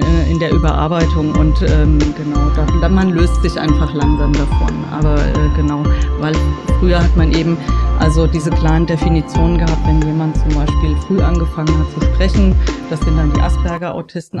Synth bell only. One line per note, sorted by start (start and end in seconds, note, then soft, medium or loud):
0.02 0.14 C6 loud
0.52 0.76 D6 medium
1.02 1.26 C6 medium
2.35 2.47 D6 medium
2.68 2.80 C6 loud
3.18 3.43 D6 medium
3.68 3.93 C6 medium
4.02 4.14 A#5 medium
4.52 4.64 A5 medium
5.35 5.47 C6 loud
5.85 6.09 D6 medium
6.35 6.59 C6 medium
7.68 7.80 D6 medium
8.02 8.14 C6 loud
8.52 8.76 A5 medium
9.01 9.26 G5 medium
9.35 9.47 A5 medium
9.85 9.97 A5 medium
10.68 10.80 C6 loud
11.18 11.43 D6 medium
11.68 11.92 C6 medium
13.02 13.14 D6 medium
13.35 13.47 C6 loud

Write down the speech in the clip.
äh, in der Überarbeitung und ähm, genau, da, man löst sich einfach langsam davon. Aber äh, ja. genau, weil früher hat man eben also diese klaren Definitionen gehabt, wenn jemand zum Beispiel früh angefangen hat zu sprechen, das sind dann die Asperger-Autisten.